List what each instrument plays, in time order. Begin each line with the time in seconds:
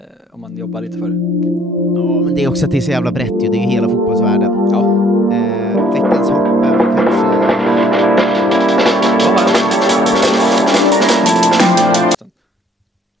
0.29 analog synth pad F3 D4 E4 C5
3.03 analog synth pad G3 A#3 F4 A4
5.74 tine electric piano G3 A#3 D4, analog synth pad E4 C5, closed hi-hat
5.80 tine electric piano E4
5.86 closed hi-hat
5.95 closed hi-hat
6.03 snare
6.11 snare, closed hi-hat
6.26 tine electric piano G3 A#3, closed hi-hat
6.30 tine electric piano D4 E4
6.45 closed hi-hat
6.63 closed hi-hat
6.71 snare
6.80 snare, closed hi-hat
6.97 snare, closed hi-hat
7.06 snare, closed hi-hat
7.12 tine electric piano G3 A#3, closed hi-hat
7.16 tine electric piano D4 A4
7.32 closed hi-hat
7.41 snare
7.49 snare, closed hi-hat
7.58 snare
7.64 tine electric piano G3 A#3 D4 E4, open hi-hat
7.76 snare
7.83 closed hi-hat
7.92 snare
7.97 tine electric piano G3 A#3, closed hi-hat
8.01 tine electric piano D4 E4
8.17 snare, closed hi-hat
8.27 snare
8.35 snare, closed hi-hat
8.49 tine electric piano G3 A#3 C#4, analog synth pad G4 A4 C#5, closed hi-hat
8.55 tine electric piano E4
8.60 closed hi-hat
8.69 closed hi-hat
8.78 snare
8.86 snare, closed hi-hat
9.00 tine electric piano G3 A#3 C#4, snare, closed hi-hat
9.06 tine electric piano E4
9.20 closed hi-hat
9.38 closed hi-hat
9.46 snare
9.54 snare, closed hi-hat
9.71 closed hi-hat
9.80 snare
9.86 tine electric piano G3 A#3 C#4, closed hi-hat
9.92 tine electric piano A4
10.06 closed hi-hat
10.15 snare
10.22 snare, closed hi-hat
10.32 snare
10.39 tine electric piano G3 A#3 C#4 E4, open hi-hat
10.50 snare
10.57 closed hi-hat, swell
10.66 snare
10.74 snare, closed hi-hat
10.84 snare
10.92 soft synth lead A#5, closed hi-hat
10.99 tine electric piano G3 A#3 C#4 E4, snare
11.09 snare, closed hi-hat
11.23 tine electric piano F3 A3, analog synth pad F3 D4 C5 D5, soft synth lead A5, closed hi-hat, riser
11.27 tine electric piano C4 E4
11.36 closed hi-hat
11.43 closed hi-hat
11.51 snare
11.60 soft synth lead G5, snare, closed hi-hat
11.74 tine electric piano F3 A3 C4, snare, closed hi-hat
11.80 tine electric piano D4
11.94 soft synth lead F5, closed hi-hat
12.11 closed hi-hat